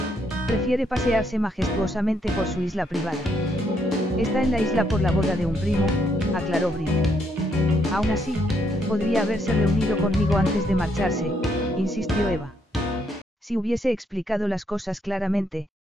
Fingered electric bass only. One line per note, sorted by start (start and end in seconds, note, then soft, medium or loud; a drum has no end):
0.17 0.29 B1 loud
0.31 0.49 B1 medium
0.49 0.61 C2 medium
0.97 1.20 C#2 loud
1.62 1.85 C#2 medium
2.28 2.51 C#2 medium
3.26 3.55 G#1 loud
3.77 muted fingered electric bass stroke soft
3.92 muted fingered electric bass stroke soft
4.10 4.23 C#2 medium
4.43 4.56 C#2 medium
4.76 muted fingered electric bass stroke soft
4.90 5.19 D#2 medium
5.41 5.54 B1 medium
5.56 5.72 F#1 loud
5.75 5.89 G1 loud
5.89 6.17 G#1 loud
6.40 muted fingered electric bass stroke soft
6.73 muted fingered electric bass stroke soft
6.87 7.15 D#2 medium
7.38 muted fingered electric bass stroke medium
7.52 7.81 D#2 medium
8.03 8.16 C#2 loud
8.36 8.49 G1 loud
8.50 8.79 G#1 loud
9.02 muted fingered electric bass stroke soft
9.35 muted fingered electric bass stroke soft
9.49 9.77 D#2 medium
10.00 muted fingered electric bass stroke medium
10.14 10.42 D#2 medium
10.65 10.77 B1 loud
10.79 10.98 B1 loud
10.98 11.10 C2 medium
11.44 11.67 C#2 loud
12.09 12.32 C#2 medium
12.75 12.98 C#2 loud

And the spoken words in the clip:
Prefiere pasearse majestuosamente por su isla privada. Está en la isla por la boda de un primo, aclaró Brit. Aún así, podría haberse reunido conmigo antes de marcharse, insistió Eva. Si hubiese explicado las cosas claramente,